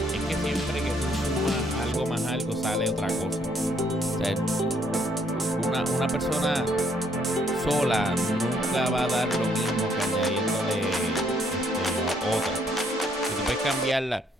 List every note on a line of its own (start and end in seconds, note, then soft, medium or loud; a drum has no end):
0.00 1.92 D2 medium
0.00 1.90 D3 medium
0.00 1.90 F3 medium
0.00 1.91 F3 medium
0.00 1.91 A3 medium
0.00 1.91 D4 medium
0.00 1.90 F4 medium
0.00 1.91 A4 medium
0.00 1.92 A4 medium
0.00 1.91 D5 medium
0.09 1.92 G3 medium
0.09 0.17 G4 medium
0.09 closed hi-hat medium
0.21 closed hi-hat soft
0.32 closed hi-hat medium
0.44 0.58 A4 medium
0.44 closed hi-hat soft
0.55 snare loud
0.55 closed hi-hat medium
0.67 closed hi-hat soft
0.79 closed hi-hat soft
0.90 closed hi-hat soft
1.02 closed hi-hat medium
1.02 swell medium
1.13 snare soft
1.13 closed hi-hat soft
1.25 closed hi-hat medium
1.36 1.82 G4 medium
1.36 closed hi-hat soft
1.48 snare loud
1.48 closed hi-hat medium
1.59 closed hi-hat soft
1.71 closed hi-hat medium
1.82 closed hi-hat soft
1.93 5.59 A2 medium
1.93 3.06 E3 medium
1.93 2.26 E3 medium
1.93 5.59 E3 medium
1.93 3.06 A3 medium
1.93 2.26 A3 medium
1.93 2.26 C4 medium
1.93 5.59 C4 medium
1.93 3.07 C4 medium
1.93 2.26 A4 medium
1.93 3.07 A4 medium
1.93 2.26 C5 loud
1.93 closed hi-hat medium
1.93 riser medium
2.06 closed hi-hat soft
2.17 open hi-hat loud
2.28 2.49 E3 medium
2.28 2.49 A3 medium
2.28 2.49 C4 medium
2.28 2.49 A4 medium
2.28 2.49 C5 loud
2.28 closed hi-hat soft
2.40 closed hi-hat medium
2.51 2.60 E3 loud
2.51 2.60 A3 medium
2.51 2.60 C4 medium
2.51 2.60 A4 medium
2.51 2.60 C5 loud
2.51 closed hi-hat soft
2.63 2.83 E3 medium
2.63 2.83 A3 medium
2.63 2.83 C4 medium
2.63 2.83 A4 medium
2.63 2.83 C5 loud
2.63 open hi-hat loud
2.75 2.89 C5 medium
2.75 closed hi-hat soft
2.86 2.95 E3 medium
2.86 2.95 A3 medium
2.86 2.95 C4 medium
2.86 2.95 A4 medium
2.86 2.95 D5 medium
2.86 closed hi-hat loud
2.98 3.18 E3 medium
2.98 3.18 A3 medium
2.98 3.18 C4 medium
2.98 3.18 A4 medium
2.98 3.12 A4 medium
2.98 3.18 D5 loud
2.98 closed hi-hat soft
3.08 3.18 E3 medium
3.08 3.18 A3 medium
3.08 3.19 C4 medium
3.08 3.19 A4 loud
3.08 open hi-hat loud
3.21 3.34 E3 medium
3.21 3.34 A3 medium
3.21 3.34 C4 medium
3.21 3.34 A4 medium
3.21 3.34 D5 loud
3.21 closed hi-hat soft
3.32 closed hi-hat medium
3.44 3.54 E3 medium
3.44 3.54 A3 medium
3.44 3.54 C4 medium
3.44 3.54 A4 medium
3.44 3.54 D5 medium
3.44 closed hi-hat soft
3.55 3.76 E3 medium
3.55 3.76 A3 medium
3.55 3.76 C4 medium
3.55 3.76 A4 medium
3.55 3.76 C5 medium
3.55 open hi-hat loud
3.67 closed hi-hat soft
3.77 4.90 E3 medium
3.77 4.10 E3 medium
3.77 4.91 A3 medium
3.77 4.10 A3 medium
3.77 4.10 C4 medium
3.77 4.91 C4 medium
3.77 3.86 G4 medium
3.77 4.10 A4 medium
3.77 4.92 A4 medium
3.77 4.10 C5 loud
3.77 closed hi-hat medium
3.90 3.97 G4 medium
3.90 closed hi-hat soft
4.02 open hi-hat loud
4.13 4.33 E3 loud
4.13 4.33 A3 medium
4.13 4.33 C4 medium
4.13 4.33 A4 medium
4.13 4.33 C5 loud
4.13 closed hi-hat soft
4.25 closed hi-hat medium
4.36 4.45 E3 loud
4.36 4.45 A3 medium
4.36 4.45 C4 medium
4.36 4.45 A4 medium
4.36 4.45 C5 loud
4.36 closed hi-hat soft
4.48 4.68 E3 medium
4.48 4.68 A3 medium
4.48 4.68 C4 medium
4.48 4.68 A4 medium
4.48 4.68 C5 loud
4.48 open hi-hat loud
4.59 5.05 G4 medium
4.59 closed hi-hat soft
4.71 4.79 E3 medium
4.71 4.79 A3 medium
4.71 4.80 C4 medium
4.71 4.79 A4 medium
4.71 4.80 D5 medium
4.71 closed hi-hat medium
4.82 5.03 E3 medium
4.82 5.03 A3 medium
4.82 5.03 C4 medium
4.82 5.03 A4 medium
4.82 5.03 D5 loud
4.82 closed hi-hat soft
4.93 5.03 E3 loud
4.93 5.03 A3 medium
4.93 5.03 C4 medium
4.93 5.03 A4 loud
4.93 open hi-hat loud
5.05 5.19 E3 medium
5.05 5.19 A3 medium
5.05 5.19 C4 medium
5.05 5.19 A4 medium
5.05 5.19 D5 loud
5.05 closed hi-hat soft
5.17 closed hi-hat medium
5.28 5.38 E3 medium
5.28 5.38 A3 medium
5.28 5.38 C4 medium
5.28 5.38 A4 medium
5.28 5.38 D5 loud
5.28 closed hi-hat soft
5.40 5.60 E3 medium
5.40 5.60 A3 medium
5.40 5.60 C4 medium
5.40 5.60 A4 medium
5.40 5.60 C5 medium
5.40 open hi-hat loud
5.52 closed hi-hat soft
5.62 9.29 F2 medium
5.62 9.29 C3 medium
5.62 6.75 F3 medium
5.62 5.95 F3 medium
5.62 6.75 A3 medium
5.62 5.95 A3 medium
5.62 9.29 A3 medium
5.62 5.95 C4 medium
5.62 6.76 C4 medium
5.62 5.95 A4 medium
5.62 6.76 A4 medium
5.62 5.95 C5 loud
5.62 closed hi-hat medium
5.75 closed hi-hat soft
5.86 open hi-hat loud
5.98 6.18 F3 loud
5.98 6.18 A3 medium
5.98 6.18 C4 medium
5.98 6.18 A4 medium
5.98 6.18 C5 loud
5.98 closed hi-hat soft
6.09 closed hi-hat medium
6.21 6.30 F3 loud
6.21 6.30 A3 medium
6.21 6.29 C4 medium
6.21 6.29 A4 medium
6.21 6.30 C5 loud
6.21 closed hi-hat soft
6.32 6.53 F3 medium
6.32 6.53 A3 medium
6.32 6.53 C4 medium
6.32 6.53 A4 medium
6.32 6.53 C5 loud
6.32 open hi-hat loud
6.44 6.58 C5 medium
6.44 closed hi-hat soft
6.55 6.64 F3 medium
6.55 6.64 A3 medium
6.55 6.64 C4 medium
6.55 6.64 A4 medium
6.55 6.64 D5 medium
6.55 closed hi-hat medium
6.67 6.87 F3 medium
6.67 6.87 A3 medium
6.67 6.87 C4 medium
6.67 6.87 A4 medium
6.67 6.81 A4 medium
6.67 6.87 D5 loud
6.67 closed hi-hat soft
6.78 6.87 F3 loud
6.78 6.88 A3 medium
6.78 6.88 C4 medium
6.78 6.88 A4 loud
6.78 open hi-hat loud
6.90 7.03 F3 medium
6.90 7.03 A3 medium
6.90 7.03 C4 medium
6.90 7.03 A4 medium
6.90 7.03 D5 loud
6.90 closed hi-hat soft
7.02 closed hi-hat medium
7.13 7.23 F3 medium
7.13 7.23 A3 medium
7.13 7.23 C4 medium
7.13 7.23 A4 medium
7.13 7.23 D5 loud
7.13 closed hi-hat soft
7.25 7.45 F3 medium
7.25 7.45 A3 medium
7.25 7.45 C4 medium
7.25 7.45 A4 medium
7.25 7.45 C5 medium
7.25 open hi-hat loud
7.36 7.44 G4 medium
7.36 closed hi-hat soft
7.46 8.60 F3 medium
7.46 7.80 F3 medium
7.46 8.60 A3 medium
7.46 7.80 A3 medium
7.46 7.80 C4 medium
7.46 8.60 C4 medium
7.46 7.55 G4 medium
7.46 7.80 A4 medium
7.46 8.61 A4 medium
7.46 7.80 C5 loud
7.46 closed hi-hat medium
7.59 closed hi-hat soft
7.71 open hi-hat loud
7.82 8.03 F3 loud
7.82 8.03 A3 medium
7.82 8.03 C4 medium
7.82 7.97 A4 medium
7.82 8.03 A4 medium
7.82 8.03 C5 loud
7.82 closed hi-hat soft
7.94 closed hi-hat medium
8.05 8.14 F3 loud
8.05 8.14 A3 medium
8.05 8.14 C4 medium
8.05 8.14 A4 medium
8.05 8.14 C5 loud
8.05 closed hi-hat soft
8.17 8.37 F3 medium
8.17 8.37 A3 medium
8.17 8.37 C4 medium
8.17 8.37 A4 medium
8.17 8.37 C5 loud
8.17 open hi-hat loud
8.29 closed hi-hat soft
8.40 8.49 F3 medium
8.40 8.49 A3 medium
8.40 8.49 C4 medium
8.40 8.49 A4 medium
8.40 8.49 D5 medium
8.40 closed hi-hat medium
8.52 8.72 F3 medium
8.52 8.72 A3 medium
8.52 8.72 C4 medium
8.52 8.72 A4 medium
8.52 8.72 D5 loud
8.52 closed hi-hat soft
8.63 8.72 F3 loud
8.63 8.72 A3 medium
8.63 8.72 C4 medium
8.63 8.73 A4 loud
8.63 open hi-hat loud
8.75 8.88 F3 medium
8.75 8.88 A3 medium
8.75 8.88 C4 medium
8.75 9.21 G4 medium
8.75 8.88 A4 medium
8.75 8.88 D5 loud
8.75 closed hi-hat soft
8.86 closed hi-hat medium
8.98 9.08 F3 medium
8.98 9.08 A3 medium
8.98 9.08 C4 medium
8.98 9.08 A4 medium
8.98 9.08 D5 loud
8.98 closed hi-hat soft
9.09 9.30 F3 medium
9.09 9.30 A3 medium
9.09 9.30 C4 medium
9.09 9.30 A4 medium
9.09 9.30 C5 medium
9.09 open hi-hat loud
9.21 closed hi-hat soft
9.31 13.92 A2 medium
9.31 10.44 E3 medium
9.31 12.98 E3 medium
9.31 9.64 E3 medium
9.31 10.45 A3 medium
9.31 9.64 A3 medium
9.31 12.98 C4 medium
9.31 9.64 C4 medium
9.31 10.45 C4 medium
9.31 9.64 A4 medium
9.31 10.46 A4 medium
9.31 9.64 C5 loud
9.31 clap soft
9.31 closed hi-hat medium
9.44 closed hi-hat soft
9.56 open hi-hat loud
9.67 9.87 E3 loud
9.67 9.87 A3 medium
9.67 9.87 C4 medium
9.67 9.87 A4 medium
9.67 9.87 C5 loud
9.67 clap soft
9.67 closed hi-hat soft
9.79 closed hi-hat medium
9.90 9.99 E3 loud
9.90 9.99 A3 medium
9.90 9.99 C4 medium
9.90 9.99 A4 medium
9.90 9.99 C5 loud
9.90 closed hi-hat soft
10.02 10.22 E3 loud
10.02 10.22 A3 medium
10.02 10.22 C4 medium
10.02 10.22 A4 medium
10.02 10.22 C5 loud
10.02 clap medium
10.02 open hi-hat loud
10.13 10.28 C5 medium
10.13 closed hi-hat soft
10.25 10.33 E3 medium
10.25 10.33 A3 medium
10.25 10.33 C4 medium
10.25 10.33 A4 medium
10.25 10.33 D5 medium
10.25 clap medium
10.25 closed hi-hat medium
10.36 10.56 E3 medium
10.36 10.56 A3 medium
10.36 10.56 C4 medium
10.36 10.56 A4 medium
10.36 10.51 A4 medium
10.36 10.56 D5 loud
10.36 closed hi-hat soft
10.47 10.57 E3 loud
10.47 10.57 A3 medium
10.47 10.57 C4 medium
10.47 10.57 A4 loud
10.47 open hi-hat loud
10.59 10.73 E3 medium
10.59 10.73 A3 medium
10.59 10.73 C4 medium
10.59 10.73 A4 medium
10.59 10.73 D5 loud
10.71 closed hi-hat medium
10.82 10.92 E3 medium
10.82 10.92 A3 medium
10.82 10.92 C4 medium
10.82 10.92 A4 medium
10.82 10.92 D5 medium
10.82 closed hi-hat soft
10.94 11.14 E3 medium
10.94 11.14 A3 medium
10.94 11.14 C4 medium
10.94 11.14 A4 medium
10.94 11.14 C5 medium
10.94 clap medium
10.94 open hi-hat loud
11.06 closed hi-hat soft
11.16 12.29 E3 medium
11.16 11.49 E3 medium
11.16 12.29 A3 medium
11.16 11.49 A3 medium
11.16 11.49 C4 medium
11.16 12.30 C4 medium
11.16 11.24 G4 medium
11.16 11.49 A4 medium
11.16 12.30 A4 medium
11.16 11.49 C5 loud
11.16 clap medium
11.16 closed hi-hat medium
11.28 11.36 G4 medium
11.28 closed hi-hat soft
11.40 open hi-hat loud
11.51 11.72 E3 loud
11.51 11.72 A3 medium
11.51 11.72 C4 medium
11.51 11.72 A4 medium
11.51 11.72 C5 loud
11.51 closed hi-hat soft
11.63 closed hi-hat medium
11.75 11.83 E3 loud
11.75 11.83 A3 medium
11.75 11.83 C4 medium
11.75 11.83 A4 medium
11.75 11.83 C5 loud
11.75 closed hi-hat soft
11.86 12.06 E3 medium
11.86 12.06 A3 medium
11.86 12.06 C4 medium
11.86 12.06 A4 medium
11.86 12.06 C5 loud
11.86 clap medium
11.86 open hi-hat loud
11.98 12.44 G4 medium
11.98 closed hi-hat soft
12.09 12.18 E3 medium
12.09 12.18 A3 medium
12.09 12.18 C4 medium
12.09 12.18 A4 medium
12.09 12.18 D5 medium
12.09 clap medium
12.09 closed hi-hat medium
12.21 12.41 E3 loud
12.21 12.41 A3 medium
12.21 12.41 C4 medium
12.21 12.41 A4 medium
12.21 12.41 D5 loud
12.21 closed hi-hat soft
12.32 12.41 E3 loud
12.32 12.41 A3 medium
12.32 12.42 C4 medium
12.32 12.42 A4 loud
12.32 open hi-hat loud
12.44 12.57 E3 medium
12.44 12.57 A3 medium
12.44 12.57 C4 medium
12.44 12.57 A4 medium
12.44 12.57 D5 loud
12.44 clap medium
12.44 closed hi-hat soft
12.55 closed hi-hat medium
12.67 12.77 E3 medium
12.67 12.77 A3 medium
12.67 12.77 C4 medium
12.67 12.77 A4 medium
12.67 12.77 D5 loud
12.67 closed hi-hat soft
12.78 12.99 E3 medium
12.78 12.99 A3 medium
12.78 12.99 C4 medium
12.78 12.99 A4 medium
12.78 12.99 C5 medium
12.78 clap medium
12.78 open hi-hat loud
12.90 closed hi-hat soft
13.00 13.92 D2 medium
13.00 13.92 F3 medium
13.00 13.33 F3 medium
13.00 13.92 F3 medium
13.00 13.92 A3 medium
13.00 13.33 A3 medium
13.00 13.33 D4 medium
13.00 13.92 D4 medium
13.00 13.33 A4 medium
13.00 13.92 A4 medium
13.00 13.33 D5 loud
13.00 clap medium
13.00 closed hi-hat medium
13.13 closed hi-hat soft
13.25 clap medium
13.25 open hi-hat loud
13.36 13.56 F3 loud
13.36 13.56 A3 medium
13.36 13.56 D4 medium
13.36 13.56 A4 medium
13.36 13.56 D5 loud
13.36 closed hi-hat soft
13.48 clap medium
13.48 closed hi-hat loud
13.59 13.68 F3 loud
13.59 13.68 A3 medium
13.59 13.68 D4 medium
13.59 13.68 A4 medium
13.59 13.68 D5 loud
13.59 closed hi-hat soft
13.71 13.91 F3 medium
13.71 13.91 A3 medium
13.71 13.91 D4 medium
13.71 13.91 A4 medium
13.71 13.91 D5 loud
13.71 clap medium
13.71 open hi-hat loud
13.82 13.92 C5 medium
13.82 closed hi-hat soft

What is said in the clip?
Es que siempre que tú sumas algo más algo, sale otra cosa. O sea, una, una persona sola nunca va a dar lo mismo que añadiéndole este, a otra. Y tú puedes cambiarla.